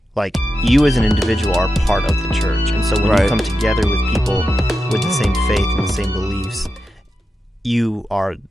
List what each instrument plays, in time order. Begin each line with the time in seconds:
0.35 808-style bass E1, woodwind section D3 G3 E4, violin section D6, kick, closed hi-hat
0.57 violin section E6
0.67 808-style bass E1, kick, closed hi-hat
0.78 violin section G6, closed hi-hat
1.00 808-style bass E1, violin section F#6
1.11 808-style bass E2, kick
1.22 finger snap, snare, closed hi-hat
1.44 808-style bass G1, violin section E6, closed hi-hat
1.54 closed hi-hat
1.76 808-style bass E1, kick, closed hi-hat
1.87 violin section D6, closed hi-hat
2.08 808-style bass A1, woodwind section C3 A3, violin section E6, kick, closed hi-hat
2.30 808-style bass A1, violin section E6
2.41 closed hi-hat
2.52 violin section F#6
2.74 violin section E6
2.96 closed hi-hat
3.17 808-style bass A1, violin section D6, kick, closed hi-hat
3.28 closed hi-hat
3.39 finger snap, snare, closed hi-hat
3.50 closed hi-hat
3.61 violin section C6, closed hi-hat
3.83 808-style bass B1, woodwind section D3 B3 F#4, violin section D6, kick, closed hi-hat
4.04 violin section E6
4.15 808-style bass B2, kick, closed hi-hat
4.26 violin section F#6, closed hi-hat
4.37 808-style bass D2
4.48 808-style bass B1, violin section E6
4.59 808-style bass B2, kick
4.70 finger snap, snare, closed hi-hat
4.91 violin section D6, closed hi-hat
5.02 808-style bass F#3, closed hi-hat
5.13 808-style bass B2
5.24 808-style bass B1, kick, closed hi-hat
5.34 violin section C6, closed hi-hat
5.56 808-style bass B1, violin section D6, kick, closed hi-hat
5.78 808-style bass F#2, violin section D6
5.89 808-style bass B1, kick, closed hi-hat
5.96 violin section F#6, closed hi-hat
6.04 closed hi-hat
6.22 violin section E6
6.44 808-style bass B2, closed hi-hat
6.54 808-style bass B1
6.65 808-style bass B1, violin section D6, kick, closed hi-hat
6.76 cross-stick, closed hi-hat
6.87 808-style bass B2, finger snap, snare, closed hi-hat
6.98 808-style bass B1, closed hi-hat
7.05 violin section B5, closed hi-hat, open hi-hat
7.12 closed hi-hat
7.20 snare, closed hi-hat
7.27 closed hi-hat
7.34 closed hi-hat